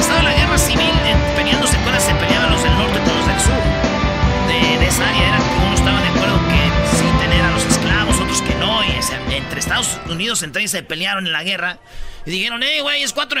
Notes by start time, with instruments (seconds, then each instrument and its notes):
0.00 distorted electric guitar D3 A3 D4, lead electric guitar E4
0.18 distorted electric guitar D3 A3 D4, lead electric guitar D4, kick
0.37 distorted electric guitar D3 A3 D4, lead electric guitar F4, kick, open hi-hat
0.56 distorted electric guitar D3 A3 D4, lead electric guitar D4, kick
0.74 distorted electric guitar D3 A3 D4, lead electric guitar E4, snare, open hi-hat, tambourine
0.93 distorted electric guitar D3 A3 D4, kick
0.98 lead electric guitar D4
1.14 distorted electric guitar D3 A3 D4, lead electric guitar D4, kick, open hi-hat
1.33 distorted electric guitar D3 A3 D4
1.52 distorted electric guitar D3 A3 D4, snare, open hi-hat, tambourine
1.71 distorted electric guitar G2 D3 G3, kick, crash
1.92 distorted electric guitar G2 D3 G3, lead electric guitar D4
2.10 distorted electric guitar G2 D3 G3, lead electric guitar D4, kick
2.29 distorted electric guitar G2 D3 G3, snare, open hi-hat, tambourine
2.34 lead electric guitar E4
2.49 distorted electric guitar G2 D3 G3, lead electric guitar B3, kick
2.68 distorted electric guitar G2 D3 G3, kick, open hi-hat
2.88 distorted electric guitar G2 D3 G3, lead electric guitar D4
3.06 distorted electric guitar G2 D3 G3, snare, open hi-hat, tambourine
3.12 lead electric guitar E4
3.25 distorted electric guitar G2 D3 G3, kick
3.29 lead electric guitar G4
3.45 distorted electric guitar G2 D3 G3, kick, open hi-hat
3.50 lead electric guitar E4
3.65 distorted electric guitar G2 D3 G3, kick
3.84 distorted electric guitar G2 D3 G3, lead electric guitar D4, snare, open hi-hat, tambourine
4.02 distorted electric guitar G2 D3 G3, kick
4.22 distorted electric guitar G2 D3 G3, kick, open hi-hat
4.27 lead electric guitar B3
4.41 distorted electric guitar G2 D3 G3, lead electric guitar B3
4.61 distorted electric guitar G2 D3 G3, snare, open hi-hat, tambourine
4.80 distorted electric guitar F2 C3 F3, kick, crash
5.00 distorted electric guitar F2 C3 F3, lead electric guitar C4
5.19 distorted electric guitar F2 C3 F3, lead electric guitar C4, kick
5.38 distorted electric guitar F2 C3 F3, snare, open hi-hat, tambourine
5.42 lead electric guitar D4
5.57 distorted electric guitar F2 C3 F3, lead electric guitar C4, kick
5.76 distorted electric guitar F2 C3 F3, kick, open hi-hat
5.97 distorted electric guitar F2 C3 F3, lead electric guitar D4
6.15 distorted electric guitar F2 C3 F3, lead electric guitar E4, snare, open hi-hat, tambourine
6.35 distorted electric guitar F2 C3 F3, kick
6.54 distorted electric guitar A2 E3 A3, lead electric guitar D4, kick, open hi-hat
6.73 distorted electric guitar A2 E3 A3, kick
6.92 distorted electric guitar A2 E3 A3, lead electric guitar C4, snare, open hi-hat, tambourine
7.13 distorted electric guitar A2 E3 A3, kick
7.32 distorted electric guitar A2 E3 A3, kick, open hi-hat
7.52 distorted electric guitar A2 E3 A3
7.71 distorted electric guitar A2 E3 A3, snare, open hi-hat, tambourine
7.89 distorted electric guitar A2 E3 A3, kick
8.09 distorted electric guitar C3 G3 C4, lead electric guitar C5, kick, snare, open hi-hat
8.29 lead electric guitar C5
8.48 lead electric guitar D5, kick, snare, open hi-hat
8.69 distorted electric guitar G3 D4 G4, lead electric guitar C5
8.88 distorted electric guitar D3 A3 D4, kick, snare, open hi-hat
9.08 distorted electric guitar C3 G3 C4, lead electric guitar D5
9.27 distorted electric guitar A2 E3 A3, lead electric guitar E5, kick, snare, open hi-hat
9.66 distorted electric guitar C3 G3 C4, kick, snare, open hi-hat
10.05 kick, snare, open hi-hat
10.25 distorted electric guitar G3 D4 G4
10.43 distorted electric guitar D3 A3 D4, kick, snare, open hi-hat
10.64 distorted electric guitar C3 G3 C4
10.84 distorted electric guitar A2 E3 A3, kick, snare, open hi-hat
11.04 snare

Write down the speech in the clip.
estaba la guerra civil eh, peleándose, ¿se Se peleaban los del norte con los del sur de, esa área era que unos estaban de acuerdo que sí tener a los esclavos, otros que no, y entre Estados Unidos entre ellos se pelearon en la guerra y dijeron, hey, güey, es 4